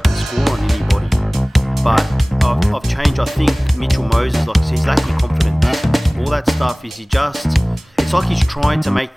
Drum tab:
CC |x-------------|--------------|--------------|--------------|
HH |--x-x-x-x-x-x-|x-x-x-x-x-x-x-|x-x-x-x-x-x-x-|x-x-x-x-x-x---|
SD |----o-o-------|----o---------|--o-o-------o-|----o------o-o|
T2 |--------------|--------------|--------------|------------o-|
BD |o-----o-o-o---|o-----o-o-o---|o-----o-o-o---|o-----o-o-o---|

CC |--------------|--------------|
HH |x-x-x-x-x-x-x-|x-x-x-x-x-x-x-|
SD |----o-------o-|----o---------|
T2 |--------------|--------------|
BD |o---------o---|o-------o-o---|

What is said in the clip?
can score on anybody, but I've, I've changed. I think Mitchell Moses, like he's lacking confidence. All that stuff is he just. It's like he's trying to make